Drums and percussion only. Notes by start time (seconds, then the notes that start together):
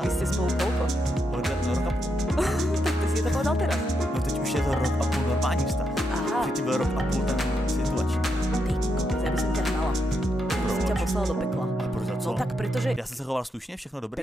0.03 kick, shaker
0.20 darbuka dum
0.33 shaker
0.48 darbuka tek, shaker
0.60 clap, shaker
0.77 darbuka tek
0.89 shaker
1.05 darbuka ka, darbuka dum, shaker
1.17 kick, shaker
1.34 darbuka ka
1.45 kick, clap, darbuka tek, shaker
1.62 darbuka ka, shaker
1.74 shaker
1.90 kick, darbuka ka
2.03 shaker
2.19 darbuka ka, shaker
2.30 kick, shaker
2.47 darbuka dum, low woodblock
2.59 shaker
2.74 darbuka tek, shaker
2.87 clap, shaker
3.02 darbuka tek
3.16 shaker
3.31 darbuka ka, darbuka dum, shaker
3.44 shaker
3.59 darbuka ka
3.72 clap, darbuka ka, darbuka tek, shaker
3.88 darbuka ka, shaker
4.01 shaker
4.16 kick, darbuka dum
4.29 shaker
4.46 shaker
4.56 kick, shaker
4.73 darbuka dum, low woodblock
4.84 low woodblock, shaker
5.02 darbuka tek, shaker
5.13 clap, shaker
5.30 darbuka tek
5.42 shaker
5.58 darbuka ka, darbuka dum, shaker
5.70 kick, shaker
5.86 darbuka ka
5.98 kick, clap, darbuka tek, shaker
6.15 darbuka ka, shaker
6.27 shaker
6.43 darbuka ka
6.56 shaker
6.72 darbuka ka, shaker
6.83 kick, shaker
7.00 darbuka dum, low woodblock
7.12 shaker
7.28 darbuka tek, shaker
7.40 clap, shaker
7.57 darbuka tek
7.69 shaker
7.85 darbuka ka, darbuka dum, shaker
7.97 shaker
8.13 darbuka ka
8.25 clap, darbuka ka, darbuka tek, shaker
8.41 darbuka ka, shaker
8.54 shaker
8.69 kick, darbuka dum
8.82 shaker
8.99 shaker
9.10 kick, shaker
9.26 darbuka dum, low woodblock
9.38 low woodblock, shaker
9.55 darbuka tek, shaker
9.66 clap, shaker
9.82 darbuka tek
9.95 shaker
10.11 darbuka ka, darbuka dum, shaker
10.23 kick, shaker
10.39 darbuka ka
10.51 kick, clap, darbuka tek, shaker
10.68 darbuka ka, shaker
10.80 shaker
10.96 kick, darbuka ka, low woodblock
11.09 shaker
11.23 darbuka ka, shaker
11.53 darbuka dum
11.80 darbuka tek
12.08 darbuka tek
12.37 darbuka ka, darbuka dum
12.65 darbuka ka
12.77 darbuka ka, darbuka tek